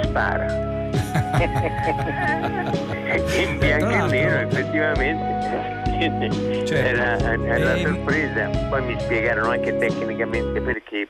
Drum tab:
HH |x-x-x-x-x-x-x-x-|x-xxx-x-x-x-xxx-|x-xxx-x-x-x-x-x-|
SD |----o-------o---|----o-------o---|----o-------o---|
BD |o-----o---------|o-----o---o-----|o-----o---------|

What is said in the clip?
spara. in bianco e nero eh. effettivamente certo. era, una e... sorpresa, poi mi spiegarono anche tecnicamente perché,